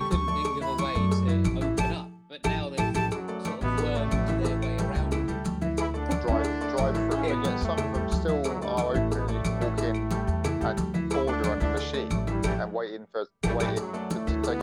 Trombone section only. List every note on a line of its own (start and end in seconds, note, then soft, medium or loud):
3.13 3.44 F#2 medium
3.13 3.43 F#3 loud
3.45 3.53 A2 medium
3.45 3.53 A3 loud
3.62 3.93 B2 medium
3.62 3.93 B3 loud
3.96 4.39 A2 medium
3.96 4.39 A3 loud
4.38 4.45 B3 medium
4.47 5.46 A2 medium
4.47 5.46 A3 loud
5.79 5.87 E3 medium
5.79 5.86 E4 loud
5.95 6.26 D3 medium
5.95 6.26 D4 loud
6.29 6.76 D3 medium
6.29 6.75 D4 loud
6.78 7.12 A2 medium
6.78 7.12 A3 loud
7.12 7.29 C#3 medium
7.12 7.28 C#4 loud
7.28 7.62 B2 medium
7.28 7.61 B3 loud
7.62 8.25 A2 medium
7.62 8.24 A3 loud
8.45 8.61 F#2 medium
8.45 8.60 F#3 loud
8.63 8.79 G2 medium
8.63 8.79 G3 medium
8.78 9.12 A2 medium
8.78 9.11 A3 loud
9.12 9.29 B2 medium
9.12 9.28 B3 loud
9.29 9.79 A2 medium
9.29 9.78 A3 loud
9.79 10.75 A2 medium
9.79 10.74 A3 medium
11.11 11.19 E3 medium
11.11 11.19 E4 loud
11.27 11.59 D3 medium
11.27 11.58 D4 loud
11.60 11.92 D3 medium
11.60 11.92 D4 loud
12.11 12.27 A2 medium
12.11 12.27 A3 medium
12.28 12.43 G2 medium
12.28 12.43 G3 medium
12.44 12.52 E3 loud
12.44 12.52 G3 loud
12.44 12.52 A3 loud
13.44 13.52 E3 loud
13.44 13.53 G3 loud
13.44 13.52 A3 medium
13.61 13.69 E3 loud
13.61 13.69 G3 loud
13.61 13.69 A3 loud
13.78 14.09 F#2 medium
13.78 14.08 F#3 loud
14.11 14.42 A2 medium
14.11 14.41 A3 loud
14.45 14.61 B2 medium
14.45 14.61 B3 loud